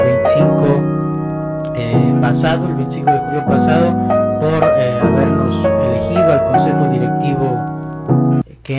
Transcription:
Already playing: F#2 E3 A3 B4
0.00 C#5
0.25 D#5
0.39 D#3 F#3 C#4
1.92 C#3 E3 B3
3.07 F#5
3.47 G#2 F#3 B3
4.10 D#5
4.62 D#5
5.01 F#2 E3 A3
5.64 C#5
6.16 E5
6.54 D#3 F#3 C#4 F#5
8.08 C#3 E3 B3

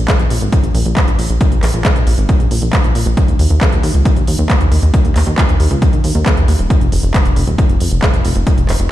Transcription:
0.08 kick, clap, closed hi-hat
0.19 A#1, closed hi-hat
0.30 A#1, open hi-hat
0.41 G#1, closed hi-hat
0.52 kick, closed hi-hat
0.63 A#1, closed hi-hat
0.75 A#1, open hi-hat
0.86 A#1, closed hi-hat
0.97 kick, clap, closed hi-hat
1.08 A#1, closed hi-hat
1.19 A#1, open hi-hat
1.30 A#1, closed hi-hat
1.41 kick, closed hi-hat
1.52 A#1, closed hi-hat
1.63 A#1, clap, open hi-hat
1.74 A#1, closed hi-hat
1.85 kick, clap, closed hi-hat
1.96 A#1, closed hi-hat
2.07 A#1, open hi-hat
2.18 G#1, closed hi-hat
2.29 kick, closed hi-hat
2.40 A#1, closed hi-hat
2.51 A#1, open hi-hat
2.62 A#1, closed hi-hat
2.73 kick, clap, closed hi-hat
2.84 A#1, closed hi-hat
2.95 A#1, open hi-hat
3.06 A#1, closed hi-hat
3.17 kick, closed hi-hat
3.28 D#2, closed hi-hat
3.39 D#2, open hi-hat
3.50 D#2, closed hi-hat
3.61 kick, clap, closed hi-hat
3.72 D#2, closed hi-hat
3.83 D#2, open hi-hat
3.94 C#2, closed hi-hat
4.05 kick, closed hi-hat
4.16 D#2, closed hi-hat
4.27 D#2, open hi-hat
4.39 D#2, closed hi-hat
4.50 kick, clap, closed hi-hat
4.61 D#2, closed hi-hat
4.72 D#2, open hi-hat
4.83 D#2, closed hi-hat
4.94 kick, closed hi-hat
5.05 D#2, closed hi-hat
5.16 D#2, clap, open hi-hat
5.27 D#2, closed hi-hat
5.38 kick, clap, closed hi-hat
5.49 D#2, closed hi-hat
5.60 D#2, open hi-hat
5.71 C#2, closed hi-hat
5.82 kick, closed hi-hat
5.93 D#2, closed hi-hat
6.04 D#2, open hi-hat
6.15 D#2, closed hi-hat
6.26 kick, clap, closed hi-hat
6.37 D#2, closed hi-hat
6.48 D#2, open hi-hat
6.59 D#1, closed hi-hat
6.70 kick, closed hi-hat
6.81 F1, closed hi-hat
6.92 F1, open hi-hat
7.03 F1, closed hi-hat
7.14 kick, clap, closed hi-hat
7.25 F1, closed hi-hat
7.36 F1, open hi-hat
7.47 D#1, closed hi-hat
7.58 kick, closed hi-hat
7.69 F1, closed hi-hat
7.80 F1, open hi-hat
7.91 F1, closed hi-hat
8.02 kick, clap, closed hi-hat
8.14 F1, closed hi-hat
8.25 F1, open hi-hat
8.36 F1, closed hi-hat
8.47 kick, closed hi-hat
8.58 F1, closed hi-hat
8.69 F1, clap, open hi-hat
8.80 F1, closed hi-hat

